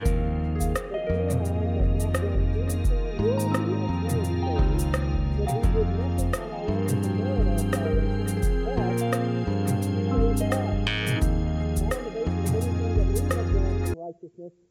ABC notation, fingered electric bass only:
X:1
M:4/4
L:1/8
Q:"Swing 16ths" 1/4=86
K:Ebmix
V:1 name="Fingered electric bass" clef=bass
E,,2 z F,,4- F,, | z A,,2 F,,2 D,,2 z | F,,2 z G,,4- G,, | z B,,2 G,,4 A,, |
E,,2 z F,,4- F,, |]